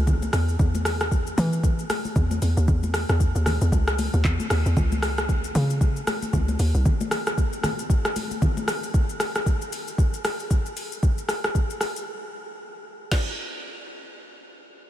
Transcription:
Already playing: log drum bass C#2
0.07 kick, low conga, shaker
0.22 high conga, shaker
0.33 log drum bass E2, cross-stick, open hi-hat, shaker
0.49 shaker
0.59 log drum bass E2, kick, low conga, shaker
0.75 high conga, shaker
0.85 cross-stick, open hi-hat, shaker
1.01 cross-stick, shaker
1.11 kick, shaker
1.27 shaker
1.38 log drum bass E3, open hi-hat, high conga, low conga, shaker
1.53 shaker
1.64 kick, shaker
1.79 shaker
1.90 cross-stick, open hi-hat, high conga, shaker
2.05 high conga, shaker
2.16 log drum bass E2, kick, low conga, shaker
2.31 high conga, shaker
2.42 log drum bass E2, open hi-hat, shaker
2.57 log drum bass D#2, shaker
2.68 log drum bass E2, kick, low conga, shaker
2.83 high conga, shaker
2.94 cross-stick, open hi-hat, shaker
3.09 log drum bass E2, cross-stick, shaker
3.20 kick, shaker
3.35 log drum bass D#2, shaker
3.46 cross-stick, open hi-hat, high conga, low conga, shaker
3.61 log drum bass E2, shaker
3.72 log drum bass C#2, kick, shaker
3.88 cross-stick, shaker
3.99 open hi-hat, high conga, shaker
4.14 log drum bass D#2, high conga, shaker
4.25 log drum bass E2, kick, clap, low conga, shaker
4.40 high conga, shaker
4.50 log drum bass D#2, cross-stick, open hi-hat, shaker
4.66 log drum bass E2, shaker
4.77 log drum bass C#2, kick, low conga, shaker
4.92 high conga, shaker
5.03 cross-stick, open hi-hat, shaker
5.18 cross-stick, shaker
5.29 kick, shaker
5.44 shaker
5.55 log drum bass C#3, open hi-hat, high conga, low conga, shaker
5.70 shaker
5.81 kick, shaker
5.96 shaker
6.07 cross-stick, open hi-hat, high conga, shaker
6.22 high conga, shaker
6.33 log drum bass C#2, kick, low conga, shaker
6.48 high conga, shaker
6.59 log drum bass D#2, open hi-hat, shaker
6.74 log drum bass C2, shaker
6.85 kick, low conga, shaker
7.01 high conga, shaker
7.11 cross-stick, open hi-hat, shaker
7.27 cross-stick, shaker
7.38 kick, shaker
7.53 shaker
7.63 cross-stick, open hi-hat, high conga, low conga, shaker
7.79 shaker
7.90 kick, shaker
8.05 cross-stick, shaker
8.16 open hi-hat, high conga, shaker
8.31 high conga, shaker
8.42 kick, low conga, shaker
8.57 high conga, shaker
8.68 cross-stick, open hi-hat, shaker
8.83 shaker
8.94 kick, shaker
9.09 shaker
9.20 cross-stick, open hi-hat, shaker
9.35 cross-stick, shaker
9.46 kick, shaker
9.62 shaker
9.73 open hi-hat, shaker
9.88 shaker
9.98 kick, shaker
10.14 shaker
10.25 cross-stick, open hi-hat, shaker
10.40 shaker
10.51 kick, shaker
10.66 shaker
10.77 open hi-hat, shaker
10.92 shaker
11.03 kick, shaker
11.18 shaker
11.29 cross-stick, open hi-hat, shaker
11.44 cross-stick, shaker
11.55 kick, shaker
11.70 shaker
11.81 cross-stick, open hi-hat, shaker
11.96 shaker
13.12 kick, snare, crash

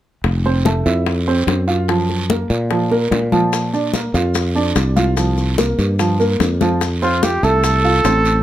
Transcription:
0.24 fretless electric bass F1, high bongo, high conga, long guiro
0.45 grand piano C4 C5, high conga
0.65 grand piano A3 A4, high bongo, high conga, short guiro
0.86 fretless electric bass F2, grand piano E4 E5, short guiro
1.06 high bongo, high conga, long guiro
1.27 grand piano C4 C5, high conga
1.47 fretless electric bass F#2, high bongo, low bongo, high conga, short guiro
1.68 grand piano F4 F5, short guiro
1.88 grand piano F3 F4, high bongo, high conga, long guiro
2.09 high bongo, high conga
2.29 grand piano A#3 A#4, high bongo, high conga, short guiro
2.50 fretless electric bass A#2, high conga, short guiro
2.70 grand piano F3 F4, high bongo, high conga, long guiro
2.91 grand piano A#3 A#4, high bongo, high conga
3.11 fretless electric bass A#2, high bongo, low bongo, high conga, short guiro
3.32 grand piano F3 F4, high bongo, high conga, short guiro
3.53 high bongo, high conga, long guiro, maracas
3.73 grand piano D4 D5, high conga, maracas
3.94 grand piano A#3 A#4, high bongo, high conga, short guiro, maracas
4.14 fretless electric bass F2, grand piano F4 F5, short guiro, maracas
4.35 high bongo, high conga, long guiro, maracas
4.55 grand piano D4 D5, high conga, maracas
4.76 fretless electric bass C2, high bongo, low bongo, high conga, short guiro, maracas
4.96 grand piano F4 F5, high conga, short guiro, maracas
5.17 grand piano F3 F4, high bongo, high conga, long guiro, maracas
5.37 high bongo, high conga, maracas
5.58 grand piano A#3 A#4, high bongo, high conga, short guiro, maracas
5.79 fretless electric bass G2, high conga, short guiro, maracas
5.99 grand piano F3 F4, high bongo, high conga, long guiro, maracas
6.20 grand piano A#3 A#4, high bongo, high conga, maracas
6.40 fretless electric bass F2, high bongo, low bongo, high conga, short guiro, maracas
6.61 grand piano F3 F4, high bongo, high conga, short guiro, maracas
6.81 high bongo, high conga, long guiro, maracas
7.02 grand piano C4 C5, trumpet F4, high conga, maracas
7.23 grand piano F4 F5, trumpet G4, high bongo, high conga, short guiro, maracas
7.43 fretless electric bass C2, grand piano A3 A4, trumpet A4, short guiro, maracas
7.64 high bongo, high conga, long guiro, maracas
7.84 grand piano F4 F5, high conga, maracas
8.05 fretless electric bass A1, grand piano C4 C5, high bongo, low bongo, high conga, short guiro, maracas
8.25 short guiro, maracas

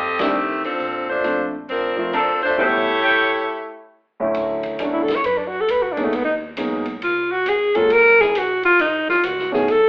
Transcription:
Already playing: upright bass F2, saxophone section C4 G4 A4 D#5
0.19 saxophone section D#3 A3 C4 G4, grand piano G3 A3 C4 D4, snare, ride
0.35 upright bass A1
0.64 saxophone section F3 C4 D4 A4, open hi-hat
0.80 upright bass A#1, open hi-hat
1.10 saxophone section A3 D4 F4 C5
1.24 grand piano F3 A3 C4 D4, closed hi-hat
1.68 upright bass F1, saxophone section F3 C4 D4 A#4, open hi-hat
1.96 grand piano F3 A3 C4 F4
2.13 saxophone section F3 C4 D4 A4, trumpet section A#4 C5 D5 A5, closed hi-hat
2.41 saxophone section A3 D4 F4 C5, muted upright bass stroke, open hi-hat
2.58 grand piano A2 G3 B3 C#4 E4, saxophone section A3 E4 G4 C#5, trumpet section A4 C#5 E5 G5
3.02 trumpet section A4 C#5 E5 G5
4.20 grand piano D2 F#3 A3 C#4 E4
4.34 upright bass D2, ride
4.63 kick, ride
4.79 upright bass E2, grand piano F#3 A3 C#4 D4 E4, hi-hat pedal, ride
4.93 alto saxophone E4
5.03 alto saxophone A4
5.08 snare, ride
5.16 alto saxophone C#5
5.24 upright bass F#2, alto saxophone B4, ride
5.37 alto saxophone D4
5.47 alto saxophone F#4
5.61 alto saxophone A4
5.68 upright bass D2, alto saxophone B4, hi-hat pedal, ride
5.83 alto saxophone F#4
5.92 alto saxophone D4
5.97 grand piano F#3 G#3 A#3 B3 D#4, ride
6.04 alto saxophone A3
6.13 upright bass D#2, alto saxophone B3, ride
6.25 alto saxophone D#4
6.57 upright bass B1, grand piano F#3 G#3 A#3 B3 D#4, hi-hat pedal, ride
6.86 ride
7.02 upright bass C#2, alto saxophone F4, ride
7.32 alto saxophone F#4
7.45 upright bass G#1, alto saxophone G#4, hi-hat pedal, ride
7.75 grand piano F#3 G#3 A#3 C#4 F4, alto saxophone A4, ride
7.90 upright bass F#1, alto saxophone A#4, ride
8.06 snare
8.21 alto saxophone G#4, snare
8.35 upright bass A#1, alto saxophone F#4, hi-hat pedal, ride
8.63 alto saxophone F4, ride
8.79 upright bass C2, alto saxophone D#4, ride
9.08 alto saxophone F4, muted upright bass stroke, snare
9.23 upright bass C#2, alto saxophone F#4, hi-hat pedal, ride
9.39 snare
9.52 grand piano D#3 A3 B3 C#4 F#4, alto saxophone G#4, snare
9.68 upright bass B1, alto saxophone A4, ride

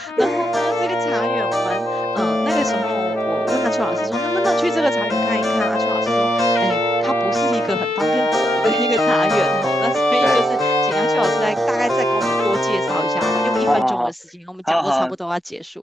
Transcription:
0.06 trumpet D#4
0.20 harpsichord A#2, bassoon A#2, trumpet F4, flute F5
0.53 harpsichord A#3 D4 F4, trumpet G4
0.71 trumpet A4
0.87 trumpet A#4
1.19 trumpet C5, flute G5
1.52 harpsichord D#4 G4, trumpet D5
1.70 trumpet D#5
1.86 trumpet C5
2.17 harpsichord A2, bassoon A2, trumpet D5, flute F5
2.50 harpsichord C4 D#4 F4, trumpet C5
2.68 trumpet A#4
2.83 trumpet A4
3.15 trumpet G4, flute D#5
3.47 harpsichord C4 D#4 F4, trumpet F4
3.65 trumpet D#4
3.80 trumpet F4
3.97 trumpet D#4
4.11 harpsichord A#2, bassoon A#2, trumpet F4, flute D5
4.45 harpsichord A#3 D4 F4, trumpet G4
4.62 trumpet A4
4.78 trumpet A#4
5.10 bassoon A2, harpsichord A2, trumpet C5, flute F5
5.43 harpsichord C4 F4, trumpet D5
5.60 trumpet D#5
5.74 trumpet C5
6.06 harpsichord A#2, bassoon A#2, trumpet D5, flute F5
6.39 harpsichord A#3 F4, trumpet C5
6.56 trumpet A#4
6.71 trumpet A4
7.03 trumpet G4
7.35 harpsichord A#3 F4, trumpet F4
7.53 trumpet D#4
7.68 trumpet A4
8.00 harpsichord D#3, bassoon D#3, trumpet A#4, flute G5
8.32 harpsichord C3 A#3 D#4 G4, bassoon C3
8.64 harpsichord D3, bassoon D3, trumpet F5
8.97 harpsichord D#3, bassoon D#3, trumpet D#5, flute G5
9.30 harpsichord C#3 A#3 C#4 G4, bassoon C#3
9.62 harpsichord C3, bassoon C3, trumpet C#5
9.94 bassoon D3, harpsichord D3, trumpet D5, flute F#5
10.26 harpsichord C3 D4 A4, bassoon C3
10.59 harpsichord D3, bassoon D3, trumpet C5
10.91 harpsichord D#3, bassoon D#3, trumpet A#4, flute G5
11.23 harpsichord D3 A#3 D#4 G4, bassoon D3
11.56 harpsichord A#2, bassoon A#2
11.73 trumpet D#4
11.89 harpsichord C3, bassoon C3, trumpet F4, flute C6
12.21 harpsichord A#2 C4 D#4 G4, bassoon A#2, trumpet G4
12.40 trumpet A4
12.54 harpsichord C3, bassoon C3, trumpet A#4
12.86 harpsichord D3, bassoon D3, trumpet C5, flute A5
13.21 bassoon A#2, harpsichord A#2 A3 D4 F#4
13.54 harpsichord A2, bassoon A2, trumpet A4

